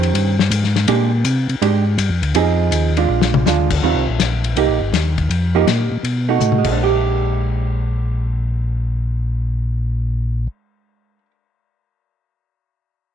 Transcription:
Already playing: tonewheel organ F2, hollow-body jazz guitar D#3 C#4 G4 C5
0.03 ride
0.14 tonewheel organ G2, ride
0.39 snare
0.51 tonewheel organ G#2, hi-hat pedal, ride
0.64 snare
0.76 snare, ride
0.88 tonewheel organ A#2, hollow-body jazz guitar G#3 D4 G4, ride
1.25 tonewheel organ C3, hi-hat pedal, ride
1.49 tonewheel organ C3, ride
1.62 tonewheel organ G#2, hollow-body jazz guitar G#3 D4 G4, ride
1.98 tonewheel organ G2, hi-hat pedal, ride
2.09 tonewheel organ F2
2.22 tonewheel organ D2, ride
2.35 tonewheel organ F2, hollow-body jazz guitar F3 C4 D#4 G#4, ride
2.71 tonewheel organ D#2, hi-hat pedal, ride
2.97 hollow-body jazz guitar G#3 D4 F4, ride
3.09 tonewheel organ A#1
3.22 snare
3.34 mid tom
3.46 tonewheel organ D2, hollow-body jazz guitar G#3 D4 F4, snare, hi-hat pedal
3.70 kick, crash
3.83 tonewheel organ D#2, hollow-body jazz guitar D#3 G3 C4 F4
3.95 tonewheel organ C2
4.08 tonewheel organ A#1
4.20 tonewheel organ A#1, snare, hi-hat pedal, ride
4.44 ride
4.56 tonewheel organ C2, hollow-body jazz guitar A#3 D#4 G4, ride
4.69 tonewheel organ A#1
4.80 tonewheel organ G1
4.93 tonewheel organ D#2, snare, hi-hat pedal, ride
5.18 kick, ride
5.30 tonewheel organ F2, ride
5.55 hollow-body jazz guitar F3 A#3 D#4 G4
5.67 tonewheel organ A#2, snare, hi-hat pedal, ride
5.92 tonewheel organ A#2
6.03 tonewheel organ B2, ride
6.29 hollow-body jazz guitar A3 D#4 F#4
6.40 tonewheel organ A2, hi-hat pedal, mid tom
6.52 mid tom
6.58 hollow-body jazz guitar G#3
6.64 tonewheel organ A#1, kick, crash
6.72 hollow-body jazz guitar D4
6.83 hollow-body jazz guitar G4

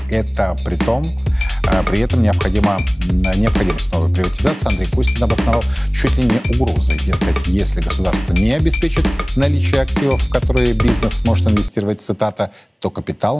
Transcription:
Already playing: sub bass C2
0.12 tambourine
0.26 tambourine
0.35 tambourine
0.58 tambourine
0.72 tambourine
0.81 snare
1.03 tambourine
1.18 tambourine
1.26 sub bass F1, kick, tambourine
1.41 closed hi-hat, claves
1.49 open hi-hat, tambourine
1.64 kick, cross-stick, closed hi-hat, tambourine
1.72 snare, tambourine
1.87 cross-stick, closed hi-hat
1.95 sub bass F1, open hi-hat, tambourine
2.10 sub bass F2, closed hi-hat, tambourine
2.18 tambourine
2.33 closed hi-hat
2.41 sub bass F1, kick, cross-stick, open hi-hat, tambourine
2.55 sub bass C2, closed hi-hat, tambourine
2.64 snare, tambourine
2.78 sub bass C2, kick, claves
2.87 sub bass G#1, open hi-hat, tambourine
3.01 closed hi-hat, tambourine
3.10 sub bass F1, kick, tambourine
3.24 closed hi-hat, claves
3.32 open hi-hat, tambourine
3.47 kick, cross-stick, closed hi-hat, tambourine
3.55 snare, tambourine
3.70 cross-stick, closed hi-hat
3.78 sub bass F1, open hi-hat, tambourine
3.93 sub bass F2, closed hi-hat, tambourine
4.01 tambourine
4.15 closed hi-hat
4.24 sub bass F1, cross-stick, open hi-hat, tambourine
4.38 sub bass C2, closed hi-hat, tambourine
4.47 snare, tambourine
4.62 sub bass C2, kick
4.70 sub bass G#1, open hi-hat, tambourine, claves
4.84 closed hi-hat, tambourine
4.93 sub bass C2, kick, tambourine
5.07 closed hi-hat, claves
5.16 open hi-hat, tambourine
5.30 kick, cross-stick, closed hi-hat, tambourine
5.38 snare, tambourine
5.53 cross-stick, closed hi-hat
5.61 sub bass C2, open hi-hat, tambourine
5.76 sub bass G1, closed hi-hat, tambourine
5.84 tambourine
5.99 closed hi-hat
6.07 sub bass C2, kick, cross-stick, open hi-hat, tambourine
6.22 sub bass G1, closed hi-hat, tambourine
6.30 snare, tambourine
6.44 sub bass G1, kick, claves
6.53 sub bass D#2, open hi-hat, tambourine
6.67 closed hi-hat, tambourine
6.76 sub bass C2, kick, tambourine
6.90 closed hi-hat, claves
6.98 open hi-hat, tambourine
7.13 kick, cross-stick, closed hi-hat, tambourine
7.21 snare, tambourine
7.36 cross-stick, closed hi-hat
7.44 sub bass C2, open hi-hat, tambourine
7.59 sub bass G1, closed hi-hat, tambourine
7.67 tambourine
7.82 closed hi-hat
7.90 sub bass C2, cross-stick, open hi-hat, tambourine
8.05 sub bass G1, closed hi-hat, tambourine
8.13 sub bass G1, snare, tambourine
8.28 sub bass A#1, kick
8.36 sub bass G1, open hi-hat, tambourine, claves
8.51 closed hi-hat, tambourine
8.59 sub bass F1, kick, tambourine
8.73 closed hi-hat, claves
8.82 open hi-hat, tambourine
8.96 kick, cross-stick, closed hi-hat, tambourine
9.05 snare, tambourine
9.19 cross-stick, closed hi-hat
9.28 sub bass F1, open hi-hat, tambourine
9.42 sub bass F2, closed hi-hat, tambourine
9.51 tambourine
9.65 closed hi-hat
9.73 sub bass F1, kick, cross-stick, open hi-hat, tambourine
9.88 sub bass C2, closed hi-hat, tambourine
9.96 snare, tambourine
10.11 sub bass C2, kick, claves
10.19 sub bass G#1, open hi-hat, tambourine
10.34 closed hi-hat, tambourine
10.42 sub bass F1, kick, tambourine
10.57 closed hi-hat, claves
10.65 open hi-hat, tambourine
10.80 kick, cross-stick, closed hi-hat, tambourine
10.88 snare, tambourine
11.03 cross-stick, closed hi-hat
11.11 sub bass F1, open hi-hat, tambourine
11.25 sub bass F2, closed hi-hat, tambourine
11.34 tambourine
11.48 closed hi-hat
11.57 sub bass F1, cross-stick, open hi-hat, tambourine

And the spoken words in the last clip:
Это при том, при этом необходима, необходимость новой приватизации Андрей Костин обосновал чуть ли не угрозой. Дескать, если государство не обеспечит наличие активов, в которые бизнес сможет инвестировать, цитата, то капитал